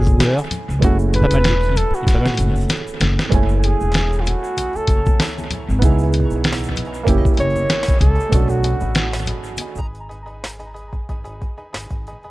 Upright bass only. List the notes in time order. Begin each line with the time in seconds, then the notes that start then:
Already playing: F#1
0.69 C#2
0.82 F#1
1.31 E1
2.25 muted upright bass stroke
2.39 F#1
3.01 F#1
3.32 F#1
3.81 E1
4.75 muted upright bass stroke
4.88 F#1
5.69 G#1
5.82 C#2
6.31 B1
7.06 F#1
7.25 muted upright bass stroke
7.39 F#1
8.01 C#2
8.32 B1
8.82 A1
9.75 muted upright bass stroke